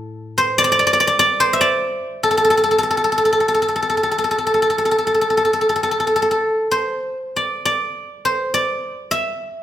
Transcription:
Already playing: A2 A4
0.38 C5
0.58 D5
0.64 D5
0.72 D5
0.79 D5
0.87 D5
0.93 D5
1.00 D5
1.07 D5
1.19 D5
1.40 C5
1.53 E5
1.61 D5
2.23 A4
2.31 A4
2.37 A4
2.45 A4
2.50 A4
2.57 A4
2.64 A4
2.71 A4
2.78 A4
2.83 A4
2.91 A4
2.97 A4
3.04 A4
3.12 A4
3.18 A4
3.25 A4
3.33 A4
3.40 A4
3.48 A4
3.54 A4
3.62 A4
3.68 A4
3.76 A4
3.82 A4
3.90 A4
3.97 A4
4.03 A4
4.11 A4
4.18 A4
4.24 A4
4.31 A4
4.38 A4
4.47 A4
4.54 A4
4.62 A4
4.70 A4
4.78 A4
4.85 A4
4.91 A4
4.98 A4
5.07 A4
5.14 A4
5.21 A4
5.30 A4
5.37 A4
5.45 A4
5.53 A4
5.61 A4
5.69 A4
5.76 A4
5.83 A4
5.91 A4
6.00 A4
6.07 A4
6.16 A4
6.22 A4
6.31 A4
6.71 C5
7.36 D5
7.65 D5
8.25 C5
8.54 D5
9.11 E5

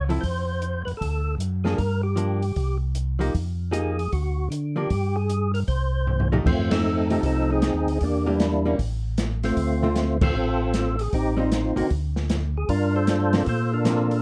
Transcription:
Already playing: C#2
0.09 F3 C4 E4 A4, open hi-hat
0.21 F2 C5, kick, open hi-hat
0.62 closed hi-hat
0.85 F2 B4, open hi-hat
0.97 D2 A4
1.01 kick, open hi-hat
1.38 F#2, closed hi-hat
1.64 F3 A#3 D4 G#4, snare
1.75 G2 G#4 A#4, kick, open hi-hat
2.03 G4
2.16 F3 A#3 D4, closed hi-hat
2.42 open hi-hat
2.56 C2, kick, open hi-hat
2.95 closed hi-hat
3.19 F3 A#3 D#4 G4, open hi-hat
3.34 F2, kick, open hi-hat
3.71 F3 A#3 D#4 G4 G#4, closed hi-hat
3.99 open hi-hat
4.12 D2 F#4, kick, open hi-hat
4.50 D3, closed hi-hat
4.76 F3 A#3 D4 G4
4.90 G2, kick, open hi-hat
5.16 G#4
5.30 closed hi-hat
5.54 A#4, open hi-hat
5.67 C2 C5, kick, open hi-hat
6.07 floor tom
6.20 floor tom
6.32 F3 A3 D#4 G4, floor tom
6.45 F2 A3 C4 F4, kick, crash
6.71 C4 D#4 A4, snare, ride
7.10 F3 A3 D#4 G4, open hi-hat
7.23 C2 C4 D#4 A4, kick, open hi-hat
7.51 C4 D#4 G#4
7.62 snare, closed hi-hat
7.73 D#2
7.87 D2, open hi-hat
8.01 E2 A#3 D4, kick, open hi-hat
8.05 G4
8.26 E3 G3 A#3 D4 E4 G4
8.40 snare, closed hi-hat
8.66 G3 A#3 C#4
8.79 A1, kick, open hi-hat
9.18 snare, closed hi-hat
9.43 A3 C4 F4, snare, open hi-hat
9.57 D2, kick, open hi-hat
9.83 D3 A3 C4 F4
9.96 snare, closed hi-hat
10.21 D3 A3 C4 F4 A4, kick, crash
10.34 A1
10.74 snare, closed hi-hat
10.99 G#4, open hi-hat
11.13 A1 C4 D#4 G4, kick, open hi-hat
11.37 G3 C4 D#4 F4
11.52 snare, closed hi-hat
11.76 A1 D3 A#3 C4 F#4, open hi-hat
11.90 D2, kick, open hi-hat
12.16 snare
12.30 snare, closed hi-hat
12.57 G#4
12.69 G2 D4 F4 A#4, kick, open hi-hat
12.96 F4 A4 C5
13.07 snare, closed hi-hat
13.33 F3 A#3 C4, snare, open hi-hat
13.46 A#2 F4 A4 C5, kick, open hi-hat
13.74 D4 F4 A#4
13.85 F3 A#3 C4, snare, closed hi-hat
14.11 open hi-hat

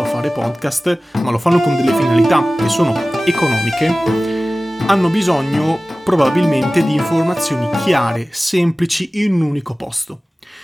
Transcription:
Already playing: D4 D5
0.05 riq, frame drum
0.41 riq, frame drum
1.15 riq, frame drum
1.51 F4 F5
1.87 E4 E5, riq, frame drum
1.97 D5
2.02 E4 E5
2.24 D4 D5
2.59 E4, riq, frame drum
2.64 E5
2.96 D4, riq, frame drum
3.00 D5
3.14 G4
3.19 G5
3.34 riq, frame drum
3.73 F5
3.89 E4 E5
4.06 A3, riq, frame drum
4.11 A4
4.44 riq
4.80 riq, frame drum
5.52 riq, frame drum
5.89 riq, frame drum
6.19 E4
6.25 D4 D5, riq, frame drum
6.43 riq
6.61 C#4 C#5, riq
6.72 D5
6.79 C#5, riq
6.99 E4 E5, frame drum
7.36 D4 D5
7.73 C#4 C#5, frame drum
8.09 D5

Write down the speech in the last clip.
a fare podcast, ma lo fanno con delle finalità che sono economiche, hanno bisogno probabilmente di informazioni chiare, semplici, in un unico posto.